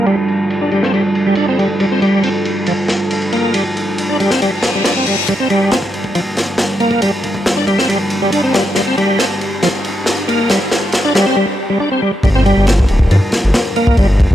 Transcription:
Already playing: G3 D4 F4 A4
0.06 G3, ride
0.28 ride
0.50 ride
0.61 D4
0.71 G3, ride
0.83 C4, snare
0.93 G3, ride
1.15 ride
1.27 G3
1.35 D4, ride
1.48 C4
1.59 G3, ride
1.80 G3, ride
1.92 C4
2.02 G3, ride
2.23 C4, ride
2.45 ride
2.66 F3, ride
2.88 snare, ride
3.11 ride
3.22 ride
3.32 A#3, ride
3.54 G3, ride
3.77 ride
3.98 ride
4.09 D4
4.20 G3, ride
4.31 C4, snare
4.41 G3, ride, reverse cymbal
4.63 snare, ride
4.75 G3
4.84 D4, snare, ride
4.97 C4
5.07 G3, ride
5.28 G3 D4 F4 A#4, kick, ride, riser
5.40 C4
5.50 G3, ride
5.71 C4, snare, ride
5.82 kick
5.94 ride
6.04 kick
6.15 F3, ride
6.37 snare, ride
6.58 snare, ride
6.70 ride
6.80 A#3, ride
6.91 kick
7.02 G3, kick, ride
7.24 kick, ride
7.34 kick
7.46 snare, ride
7.57 D4
7.67 G3, kick, ride
7.78 C4, snare
7.89 G3, ride
8.10 ride
8.22 G3
8.32 D4, ride
8.44 C4
8.54 G3, snare, ride
8.75 G3 G4, snare, ride
8.87 C4
8.98 G3, ride
9.19 C4, snare, ride
9.41 ride
9.63 F3, snare, ride
9.85 ride
10.06 snare, ride
10.18 ride
10.28 A#3, ride
10.50 G3, snare, ride
10.71 snare, ride
10.92 snare, ride
11.05 D4
11.15 G3, snare, ride
11.26 C4
11.36 G3, swell
11.70 G3
11.80 D4
11.91 C4
12.02 G3
12.23 G1 G3 D4 F4 A#4, kick, ride
12.35 C4
12.46 G3, ride
12.57 G1
12.67 C4, snare, ride
12.79 kick
12.88 D1, ride
12.99 kick
13.11 G2 F3, ride
13.32 snare, ride
13.45 G1
13.54 snare, ride
13.65 ride
13.76 A#3, ride
13.87 kick
13.97 G1 G3, kick, ride
14.20 kick, ride
14.31 G1, kick

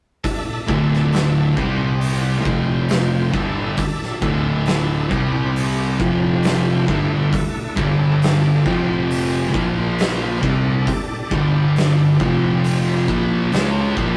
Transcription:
0.24 D4 A4 E5, kick, open hi-hat
0.67 D1 D2 A2 D3, kick
0.93 snare
1.12 snare, open hi-hat
1.55 C2 C3 G3 C4 G4 D5, kick
2.01 open hi-hat
2.43 F1 F2 C3 F3 F4 C5 G5, kick
2.89 snare, open hi-hat
3.31 G1 G2 D3 G3 D4 A4 E5, kick
3.77 kick, open hi-hat
4.02 snare
4.21 D1 D2 A2 D3, kick
4.66 snare, open hi-hat
5.09 C2 C3 G3 C4 G4 D5, kick
5.56 open hi-hat
5.99 F1 F2 C3 F3, kick
6.43 snare, open hi-hat
6.86 G1 G2 D3 G3 A3 E4, kick
7.33 kick, open hi-hat
7.76 G1 G2 D3 G3 D4 A4, kick
8.22 snare, open hi-hat
8.65 F1 F2 C3 F3 C4 G4, kick
9.11 open hi-hat
9.52 A#1 A#2 F3 A#3 F4 C5, kick
9.99 snare, open hi-hat
10.42 C2 C3 G3 C4 D4 A4, kick
10.87 kick, open hi-hat
11.31 G1 G2 D3 G3, kick
11.76 snare, open hi-hat
12.19 F1 F2 C3 F3 C4 G4, kick
12.64 open hi-hat
13.08 A#1 A#2 F3 A#3 G4 A5, kick
13.52 C#2 C#3 G#3 C#4, snare, open hi-hat
13.97 A#1 A#2 F3 A#3, kick

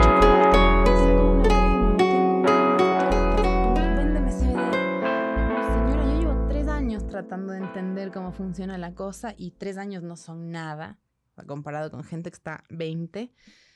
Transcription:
Already playing: F#3 C#4 E4 G#4 B4
0.20 E1 G#4
0.34 F#3 C#4
0.39 E4 G#4
0.52 E1 C#5
0.86 B4
1.44 A4
1.50 G#4
1.81 E1
1.99 F#4
2.44 F#3 C#4 E4 G#4
2.79 F#4
2.92 F#3 C#4
2.96 E4 B4
3.10 E1 G#4
3.37 G#4
3.44 F#4
3.76 E4
4.39 B1
4.54 F#3 C#4 E4 B4
4.73 C5
5.02 A3 C4 E4 C5
5.36 A1
5.50 A3 C4
5.54 E4 B4
5.68 A1
6.97 A1
7.60 A3 C4 E4 B4
8.08 A3 C4
8.13 E4 C5
8.26 A1
9.55 E1
9.71 A3 C4 E4 C5
10.18 A3 C4 E4 B4

